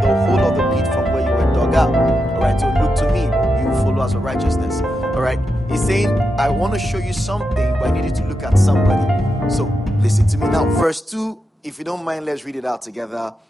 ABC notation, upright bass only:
X:1
M:4/4
L:1/8
Q:"Swing" 1/4=177
K:F
V:1 name="Upright bass" clef=bass
G,,2 F,, z E,,2 D,,2 | C,,2 B,,,2 A,,, z G,,,2 | F,,,2 A,,,2 C,,2 G,,2 | F,,2 _E,,2 D,, z C,,2 |
B,,,2 _A,,,2 B,,,2 G,,, z | F,,,2 A,,,2 C,,2 (3_E,, C,, A,,, | F,,2 G,,2 A,,2 C,2 | B,,2 _A,,2 F,, z E,,2 |]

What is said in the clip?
the hole of the pit from where you were dug out. All right, so look to me, you followers of righteousness. All right, he's saying, I want to show you something, but I need you to look at somebody. So listen to me. Now, verse 2, if you don't mind, let's read it out together.